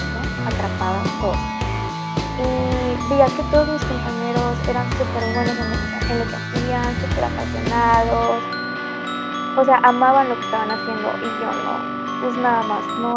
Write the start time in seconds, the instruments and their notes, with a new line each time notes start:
Already playing: picked electric bass D2, overdriven electric guitar D3 F#3, distorted electric guitar D3 A3 F#4, tonewheel organ F#4 D5 A5 B5, glockenspiel F#6
0.10 tambourine
0.22 overdriven electric guitar D3 F#3, distorted electric guitar B3, kick, open hi-hat, tambourine
0.38 picked electric bass B2
0.50 distorted electric guitar F#2, picked electric bass F#2, overdriven electric guitar F#3 A3 C#4, tonewheel organ E4 C#5 F#5, kick, open hi-hat, tambourine
0.66 tambourine
0.78 picked electric bass F#2, overdriven electric guitar F#3 A3, distorted electric guitar C#4, glockenspiel D6, open hi-hat, tambourine
0.94 tambourine
1.05 overdriven electric guitar F#3 A3, distorted electric guitar F#4, glockenspiel A5, snare, open hi-hat, tambourine
1.20 picked electric bass C#2, glockenspiel B5, tambourine
1.33 overdriven electric guitar F#3 A3, distorted electric guitar C#4, glockenspiel A5, kick, open hi-hat, tambourine
1.49 tambourine
1.60 picked electric bass A1, overdriven electric guitar A2 E3 G3, distorted electric guitar A2, tonewheel organ G5, kick, open hi-hat, tambourine
1.78 tambourine
1.89 overdriven electric guitar A2 E3, distorted electric guitar E4, open hi-hat, tambourine
2.03 tambourine
2.16 picked electric bass A1, overdriven electric guitar A2 E3, distorted electric guitar G3, snare, open hi-hat, tambourine
2.33 tambourine
2.43 overdriven electric guitar A2 E3, distorted electric guitar C#4, kick, open hi-hat, tambourine
2.58 picked electric bass F#2
2.71 picked electric bass E1, distorted electric guitar E2, overdriven electric guitar E3 B3 D4, tonewheel organ B4 D5 G#5, kick, open hi-hat, tambourine
2.98 picked electric bass E1, overdriven electric guitar E3 B3, distorted electric guitar D4, glockenspiel D6, open hi-hat, tambourine
3.14 tambourine
3.26 overdriven electric guitar E3 B3, distorted electric guitar E4, snare, open hi-hat, tambourine
3.41 picked electric bass C#2
3.53 overdriven electric guitar E3 B3, distorted electric guitar D4, glockenspiel F#6, kick, open hi-hat, tambourine
3.68 tambourine
3.81 picked electric bass D2, overdriven electric guitar D3 F#3 A3, distorted electric guitar D3, tonewheel organ F#4 D5 A5, kick, open hi-hat, tambourine
3.96 tambourine
4.08 overdriven electric guitar D3 F#3, distorted electric guitar F#4, open hi-hat, tambourine
4.35 picked electric bass D2, overdriven electric guitar D3 F#3, distorted electric guitar A3, snare, open hi-hat, tambourine
4.63 overdriven electric guitar D3 F#3, distorted electric guitar B3, kick, snare, open hi-hat, tambourine
4.78 picked electric bass B2
4.91 distorted electric guitar F#2, picked electric bass F#2, overdriven electric guitar F#3 A3 C#4, tonewheel organ F#4 C#5 E5, kick, open hi-hat, tambourine
5.06 tambourine
5.17 picked electric bass F#2, overdriven electric guitar F#3 A3, distorted electric guitar C#4, open hi-hat, tambourine
5.22 glockenspiel B6
5.35 glockenspiel A6
5.45 overdriven electric guitar F#3 A3, distorted electric guitar F#4, glockenspiel F#6, snare, open hi-hat, tambourine
5.59 picked electric bass E2, glockenspiel A6, tambourine
5.73 overdriven electric guitar F#3 A3, distorted electric guitar C#4, glockenspiel F#6, kick, open hi-hat, tambourine
5.88 tambourine
6.00 picked electric bass A1, overdriven electric guitar A2 E3 G3, distorted electric guitar A2, tonewheel organ G4 E5, glockenspiel G6, kick, open hi-hat, tambourine
6.15 tambourine
6.27 overdriven electric guitar A2 E3, distorted electric guitar E4, open hi-hat, tambourine
6.42 tambourine
6.54 picked electric bass A1, overdriven electric guitar A2 E3, distorted electric guitar G3, snare, open hi-hat, tambourine
6.82 overdriven electric guitar A2 E3, distorted electric guitar C#4, kick, open hi-hat, tambourine
6.96 picked electric bass F#2, snare, tambourine
7.10 picked electric bass E1, distorted electric guitar E2, overdriven electric guitar E3 B3 D4, kick, open hi-hat, tambourine
7.15 tonewheel organ G#4 D5 B5
7.25 tambourine
7.38 picked electric bass E1, overdriven electric guitar E3 B3, distorted electric guitar D4, open hi-hat, tambourine
7.52 tambourine
7.66 picked electric bass G#1, overdriven electric guitar E3 B3, distorted electric guitar E4, snare, open hi-hat, tambourine
7.79 tambourine
7.93 picked electric bass B1, overdriven electric guitar E3 B3, distorted electric guitar D4, kick, open hi-hat, tambourine
8.07 tambourine
8.21 overdriven electric guitar B2 F#3 B3 D4, glockenspiel D6
8.53 glockenspiel F#6
8.75 overdriven electric guitar B2 F#3 B3 D4
9.04 overdriven electric guitar B2 F#3 B3 D4, glockenspiel E6
9.31 overdriven electric guitar B2 F#3 B3 D4, glockenspiel D6
9.86 overdriven electric guitar B2 F#3 B3 D4, glockenspiel D6
10.13 overdriven electric guitar B2 F#3 B3 D4
10.41 overdriven electric guitar B2 G3 B3 D4, glockenspiel D6
10.70 glockenspiel F#6
10.96 overdriven electric guitar B2 G3 B3 D4
11.23 overdriven electric guitar B2 G3 B3 D4, glockenspiel E6
11.50 overdriven electric guitar B2 G3 B3 D4, glockenspiel D6
12.06 overdriven electric guitar B2 G3 B3 D4, glockenspiel C#6
12.33 overdriven electric guitar A2 E3 G3 C#4 E4
12.61 overdriven electric guitar A2 E3 G3 C#4 E4, glockenspiel C#6
12.89 glockenspiel E6